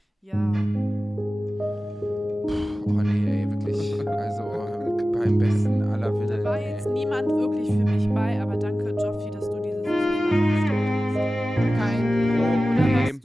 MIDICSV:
0, 0, Header, 1, 3, 480
1, 0, Start_track
1, 0, Key_signature, -4, "major"
1, 0, Tempo, 833333
1, 187, Time_signature, 6, 3, 24, 8
1, 2106, Tempo, 793651
1, 4026, Tempo, 846262
1, 4986, Tempo, 888889
1, 5946, Tempo, 826446
1, 7563, End_track
2, 0, Start_track
2, 0, Title_t, "Grand piano"
2, 0, Program_c, 0, 0
2, 189, Note_on_c, 0, 44, 33
2, 299, Control_c, 0, 64, 127
2, 432, Note_on_c, 0, 60, 30
2, 678, Note_on_c, 0, 68, 30
2, 818, Note_off_c, 0, 60, 0
2, 921, Note_on_c, 0, 75, 32
2, 1063, Note_off_c, 0, 68, 0
2, 1164, Note_on_c, 0, 68, 34
2, 1303, Note_off_c, 0, 75, 0
2, 1405, Note_on_c, 0, 63, 33
2, 1543, Note_off_c, 0, 68, 0
2, 1613, Note_off_c, 0, 44, 0
2, 1640, Note_off_c, 0, 63, 0
2, 1644, Control_c, 0, 64, 0
2, 1648, Note_on_c, 0, 44, 37
2, 1741, Control_c, 0, 64, 127
2, 1883, Note_on_c, 0, 61, 33
2, 2114, Note_on_c, 0, 68, 34
2, 2257, Note_off_c, 0, 61, 0
2, 2355, Note_on_c, 0, 77, 39
2, 2495, Note_off_c, 0, 68, 0
2, 2594, Note_on_c, 0, 68, 37
2, 2733, Note_off_c, 0, 77, 0
2, 2835, Note_on_c, 0, 65, 38
2, 2970, Note_off_c, 0, 68, 0
2, 3044, Note_off_c, 0, 44, 0
2, 3067, Note_off_c, 0, 65, 0
2, 3070, Note_on_c, 0, 44, 41
2, 3072, Control_c, 0, 64, 0
2, 3172, Control_c, 0, 64, 127
2, 3313, Note_on_c, 0, 60, 38
2, 3556, Note_on_c, 0, 68, 39
2, 3693, Note_off_c, 0, 60, 0
2, 3797, Note_on_c, 0, 75, 41
2, 3934, Note_off_c, 0, 68, 0
2, 4040, Note_on_c, 0, 68, 44
2, 4172, Note_off_c, 0, 75, 0
2, 4272, Note_on_c, 0, 63, 42
2, 4408, Note_off_c, 0, 68, 0
2, 4478, Note_off_c, 0, 44, 0
2, 4508, Control_c, 0, 64, 0
2, 4512, Note_on_c, 0, 44, 43
2, 4601, Control_c, 0, 64, 127
2, 4648, Note_off_c, 0, 63, 0
2, 4747, Note_on_c, 0, 60, 37
2, 4989, Note_on_c, 0, 68, 37
2, 5131, Note_off_c, 0, 60, 0
2, 5227, Note_on_c, 0, 75, 41
2, 5367, Note_off_c, 0, 68, 0
2, 5470, Note_on_c, 0, 68, 38
2, 5613, Note_off_c, 0, 75, 0
2, 5712, Note_on_c, 0, 63, 34
2, 5857, Note_off_c, 0, 68, 0
2, 5931, Note_off_c, 0, 44, 0
2, 5946, Note_off_c, 0, 63, 0
2, 5950, Note_on_c, 0, 44, 39
2, 5956, Control_c, 0, 64, 0
2, 6043, Control_c, 0, 64, 127
2, 6189, Note_on_c, 0, 68, 31
2, 6440, Note_on_c, 0, 72, 28
2, 6441, Note_on_c, 0, 75, 30
2, 6580, Note_off_c, 0, 68, 0
2, 6658, Note_off_c, 0, 44, 0
2, 6658, Note_off_c, 0, 72, 0
2, 6658, Note_off_c, 0, 75, 0
2, 6681, Note_on_c, 0, 34, 41
2, 6688, Control_c, 0, 64, 0
2, 6791, Control_c, 0, 64, 127
2, 6922, Note_on_c, 0, 67, 34
2, 7153, Note_on_c, 0, 73, 32
2, 7158, Note_on_c, 0, 79, 35
2, 7295, Note_off_c, 0, 67, 0
2, 7364, Note_off_c, 0, 73, 0
2, 7366, Note_off_c, 0, 79, 0
2, 7368, Note_off_c, 0, 34, 0
2, 7387, Note_on_c, 0, 32, 41
2, 7396, Control_c, 0, 64, 0
2, 7493, Control_c, 0, 64, 127
2, 7563, Note_off_c, 0, 32, 0
2, 7563, End_track
3, 0, Start_track
3, 0, Title_t, "Cello"
3, 0, Program_c, 1, 42
3, 5713, Note_on_c, 1, 65, 54
3, 5953, Note_on_c, 1, 63, 46
3, 5962, Note_off_c, 1, 65, 0
3, 6182, Note_on_c, 1, 60, 50
3, 6191, Note_off_c, 1, 63, 0
3, 6429, Note_off_c, 1, 60, 0
3, 6435, Note_on_c, 1, 60, 48
3, 6679, Note_on_c, 1, 58, 54
3, 6688, Note_off_c, 1, 60, 0
3, 6718, Note_on_c, 1, 60, 45
3, 6727, Note_off_c, 1, 58, 0
3, 6746, Note_on_c, 1, 58, 54
3, 6754, Note_off_c, 1, 60, 0
3, 7374, Note_on_c, 1, 60, 53
3, 7383, Note_off_c, 1, 58, 0
3, 7563, Note_off_c, 1, 60, 0
3, 7563, End_track
0, 0, End_of_file